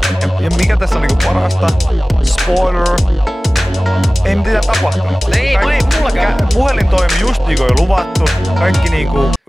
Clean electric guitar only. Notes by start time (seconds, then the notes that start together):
0.92 A#3 C#4 E4 A4
3.27 A#3 C#4 E4 A4
3.86 A#3 C#4 E4 A#4
5.62 A#3 C#4 E4 A4
6.21 A#3 C#4 E4 A#4
7.98 A#3 C#4 E4 A4
8.56 A#3 C#4 E4 A#4